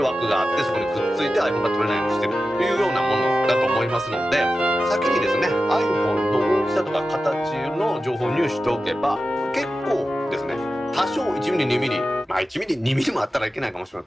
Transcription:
X:1
M:3/4
L:1/8
Q:1/4=132
K:Ab
V:1 name="Cornet"
a6 | c'4 c'2 | c'4- c' z | c'6 |
c'6 | g2 g f e g | F E3 B2 | A G F E D2 |
B A3 e2 |]
V:2 name="Viola"
d3 c B A | B A G F E F | G3 c d e | f g f e d c |
B3 A G F | F2 E2 z2 | C6 | D2 D2 D2 |
_C4 C2 |]
V:3 name="Lute"
z2 [A,CF]2 [CFA]2 | z2 [A,CE]2 [A,CE]2 | z2 [CE]2 [CE]2 | z2 [A,CF]2 [CFA]2 |
z2 [A,CE]2 [A,CE]2 | z2 [B,E]2 [B,E]2 | [A,CE]6 | [A,DF]4 [A,DF]2 |
[A,_CA]4 [A,CA]2 |]
V:4 name="Lute" clef=bass
F,,4 G,,2 | A,,4 B,,2 | C,4- C, z | F,,4 G,,2 |
A,,6 | E,4- E, z | A,,4 C,2 | D,4 B,,2 |
A,,4 _C,2 |]
V:5 name="Bassoon" clef=bass
F,,4 G,,2 | A,,4 B,,2 | C,4- C, z | F,,4 G,,2 |
A,,6 | E,4- E, z | A,,4 C,2 | D,4 B,,2 |
A,,4 _C,2 |]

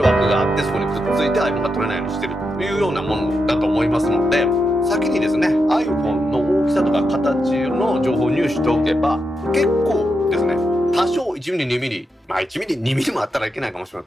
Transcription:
X:1
M:3/4
L:1/16
Q:1/4=65
K:Cm
V:1 name="French horn"
z12 | E4 F4 E4 | D6 C2 =B, C E D | E3 z G B A G F4 |]
V:2 name="Grand piano"
[G=Be]4 [GBd]4 z4 | z12 | z12 | z12 |]
V:3 name="Grand piano"
(3[G,,,G,,]2 D,2 G,2 (3=B,2 D2 B,2 (3D2 G,2 D,2 | C,,4 [G,CE]4 [G,CE]4 | D,,4 [G,=B,F]4 [G,B,F]4 | E,,4 [G,CE]4 [G,CE]4 |]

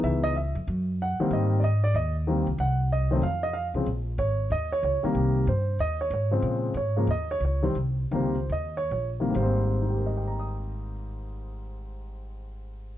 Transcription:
X:1
M:4/4
L:1/8
Q:"Swing" 1/4=188
K:Ab
V:1 name="Grand piano"
_f e f z3 _g2 | e2 [=de] d e z3 | _g2 e2 f e f z | z2 d2 e d d z |
z2 c2 e d d z | z2 d2 e d z2 | z2 c2 e d d z | z2 [EGBegbe']6- |
[EGBegbe']8 |]
V:2 name="Grand piano" clef=bass
[=E,^G,=B,^D]2 z4 z [_E,=G,_B,C]- | [E,G,B,C]2 z4 [E,G,B,C] z | z3 [E,_G,=A,C] z3 [D,F,_A,C] | z6 z [C,E,G,B,]- |
[C,E,G,B,]2 z4 z [D,F,A,C]- | [D,F,A,C]2 z [D,F,A,B,] z3 [C,E,G,C] | z2 [C,E,G,B,] z4 [C,E,G,B,] | [A,,G,B,Cc]8- |
[A,,G,B,Cc]8 |]
V:3 name="Upright bass" clef=bass
D,,3 F,, _G,,3 z | A,,4 E,,3 D,, | C,,4 F,,3 C,, | B,,,2 A,,,2 E,,2 D,, z |
C,,2 G,,2 E,,2 A,,2 | B,,2 A,,2 E,,2 D,,2 | C,,2 D,,2 E,,2 B,,,2 | A,,,8- |
A,,,8 |]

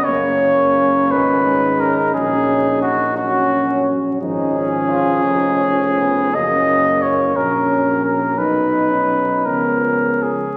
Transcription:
X:1
M:6/8
L:1/16
Q:3/8=57
K:F#
V:1 name="Cornet"
c6 B4 A2 | G4 F2 F4 z2 | G12 | d4 c2 A4 A2 |
B6 A4 G2 |]
V:2 name="Euphonium"
C12 | C4 z2 C6 | C12 | C6 C6 |
D3 C3 B,4 z2 |]
V:3 name="Flugelhorn"
A,6 D6- | D6 C4 z2 | D2 C2 E2 D2 C2 B,2 | A,6 C6 |
D6 C6 |]
V:4 name="Trombone" clef=bass
A,8 G,4 | F,4 z2 F,6 | E,12 | F,6 F,6 |
F,6 E,4 z2 |]
V:5 name="Tuba" clef=bass
F,,,6 G,,,6 | A,,,8- A,,,2 z2 | G,,,6 E,,,6 | F,,,6 A,,,6 |
B,,,6 C,,6 |]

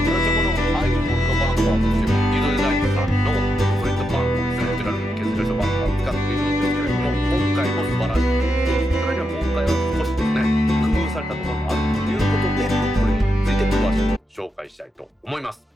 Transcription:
X:1
M:4/4
L:1/16
Q:1/4=118
K:G
V:1 name="Cello"
E4 D4 E4 A,4 | B,4 D2 C2 B,6 z2 | B,6 G,2 A,4 G,3 z | D6 B,2 D4 B,3 z |
B,2 C4 C2 G,6 z2 | A,6 F,2 F,4 A,4 | B,4 B,2 A,2 G,4 A,4 |]
V:2 name="Nylon-string guitar"
[E,,B,,E,G,B,E]3 [E,G,B,E] [E,,B,,E,G,B,E] [E,G,B,E] [E,G,B,E] [E,G,B,E]3 [E,G,B,E]2 [E,,B,,E,G,B,E] [E,G,B,E] [E,G,B,E] [E,G,B,E] | [G,,D,G,B,DG]3 [G,B,DG] [G,,D,G,B,DG] [G,B,DG] [G,B,DG] [G,B,DG]3 [G,B,DG]2 [G,,D,G,B,DG] [G,B,DG] [G,B,DG] [G,B,DG] | [E,,B,,E,G,B,E]2 [E,G,B,E]2 [E,,B,,E,G,B,E] [E,G,B,E] [E,G,B,E]3 [E,G,B,E] [E,G,B,E]2 [E,,B,,E,G,B,E]2 [G,B,DF] [B,DF] | [G,B,DF]2 [G,B,DF]2 [G,B,DF] [B,DF] [G,B,DF]3 [B,DF] [G,B,DF]2 [G,B,DF]2 [G,B,DF] [B,DF] |
[C,E,G,B,E]2 [E,G,B,E]2 [C,E,G,B,E] [G,B,E] [E,G,B,E]3 [G,B,E] [E,G,B,E]2 [C,E,G,B,E]2 [E,G,B,E] [G,B,E] | [D,A,CF]2 [D,A,CF]2 [D,A,CF] [A,CF] [D,A,CF]3 [A,CF] [D,A,CF]2 [D,A,CF]2 [D,A,CF] [A,CF] | [G,,D,G,B,DG]3 [G,B,DG] [G,,D,G,B,DG] [G,B,DG] [G,B,DG] [G,B,DG]3 [G,B,DG]2 [G,,D,G,B,DG] [G,B,DG] [G,B,DG] [G,B,DG] |]
V:3 name="Upright bass" clef=bass
E,,,6 E,,,2 E,,,8 | G,,,6 G,,,2 G,,,4 G,,,2 F,,,2 | E,,,6 G,,,4 E,,,2 F,,,2 G,,,2 | G,,,6 B,,,4 G,,,4 B,,,2 |
C,,6 E,,4 C,,2 E,,2 C,,2 | D,,6 D,,4 D,,4 F,,,2 | G,,,6 G,,,2 G,,,8 |]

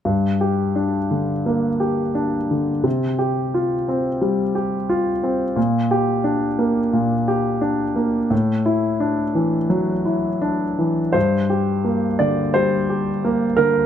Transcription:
X:1
M:4/4
L:1/8
Q:1/4=86
K:Gdor
V:1 name="Grand piano"
z8 | z8 | z8 | z8 |
c3 d c3 B |]
V:2 name="Grand piano"
G,, G D D, B, G D D, | C, G F C G, G F C | B,, G D B, B,, G D B, | A,, E D E, ^F, E D E, |
G,, G B, D, G, G B, D, |]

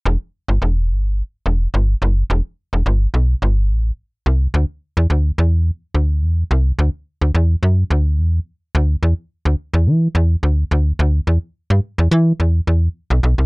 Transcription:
X:1
M:4/4
L:1/16
Q:1/4=107
K:Em
V:1 name="FM bass" clef=bass
E,,, z2 G,,, E,,,2 G,,,3 z E,,,2 G,,,2 F,,,2 | E,,, z2 E,,, G,,,2 B,,,2 G,,,2 A,,,2 z2 C,,2 | D,, z2 E,, D,,2 E,,3 z D,,2 E,,2 C,,2 | D,, z2 D,, E,,2 F,,2 D,,2 E,,2 z2 D,,2 |
E,, z2 D,, z E,, E,2 E,,2 D,,2 D,,2 D,,2 | E,, z2 G,, z E,, E,2 E,,2 E,,2 z B,,, B,,, C,, |]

